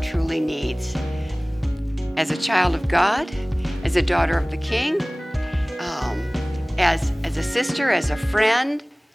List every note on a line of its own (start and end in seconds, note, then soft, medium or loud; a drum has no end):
0.00 0.29 D#3 medium
0.00 0.61 F#3 medium
0.00 0.28 B3 loud
0.00 1.30 D#4 medium
0.14 0.27 C#2 loud
0.14 kick loud
0.29 1.64 B3 loud
0.29 closed hi-hat medium
0.47 muted fingered electric bass stroke soft
0.62 0.91 B1 medium
0.62 1.63 F#3 medium
0.62 closed hi-hat medium
0.95 1.25 C#2 medium
0.95 1.63 D#3 medium
0.95 snare loud
0.95 closed hi-hat loud
1.29 1.59 A1 medium
1.29 closed hi-hat medium
1.63 2.08 G#1 loud
1.63 2.98 C#3 loud
1.63 kick loud
1.63 closed hi-hat medium
1.98 3.32 F#3 medium
1.98 closed hi-hat medium
2.30 2.94 A#3 medium
2.30 snare loud
2.30 closed hi-hat medium
2.64 3.99 C#4 medium
2.64 kick loud
2.64 open hi-hat medium
2.84 2.96 G#1 medium
2.84 kick loud
2.95 4.32 A#3 medium
2.95 closed hi-hat medium
3.17 muted fingered electric bass stroke medium
3.32 3.77 F#1 medium
3.32 4.34 F#3 medium
3.32 closed hi-hat medium
3.52 kick loud
3.65 4.34 C#3 medium
3.65 snare loud
3.65 closed hi-hat medium
3.85 kick loud
3.99 kick loud
3.99 closed hi-hat medium
4.18 kick medium
4.33 4.78 C#2 loud
4.33 5.68 D#3 medium
4.33 kick loud
4.33 closed hi-hat medium
4.67 5.99 F#3 medium
4.67 4.98 D#5 medium
4.67 closed hi-hat medium
4.99 5.68 B3 loud
4.99 5.16 C#5 medium
4.99 snare loud
4.99 closed hi-hat medium
5.19 5.32 B4 medium
5.34 6.69 D#4 medium
5.34 5.65 G#4 medium
5.34 kick loud
5.34 closed hi-hat medium
5.54 5.66 C#2 loud
5.54 kick loud
5.67 7.03 B3 loud
5.67 5.98 G#4 medium
5.67 closed hi-hat loud
5.87 muted fingered electric bass stroke soft
6.00 6.30 B1 loud
6.00 7.02 F#3 medium
6.00 6.50 B4 medium
6.00 closed hi-hat medium
6.34 6.64 C#2 medium
6.34 7.02 D#3 medium
6.34 snare loud
6.34 closed hi-hat loud
6.69 6.98 A1 medium
6.69 closed hi-hat medium
7.02 7.47 G#1 loud
7.02 8.38 C#3 loud
7.02 kick loud
7.02 closed hi-hat medium
7.37 8.57 F#3 medium
7.37 8.00 A#4 medium
7.37 closed hi-hat medium
7.69 8.33 A#3 medium
7.69 snare loud
7.69 closed hi-hat medium
8.03 8.57 C#4 medium
8.03 8.34 G#4 medium
8.03 kick loud
8.03 closed hi-hat medium
8.23 8.36 G#1 medium
8.23 kick loud
8.35 8.57 A#3 medium
8.35 8.57 F#4 medium
8.35 closed hi-hat loud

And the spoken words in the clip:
truly needs. As a child of God, as a daughter of the King, um, as, as a sister, as a friend,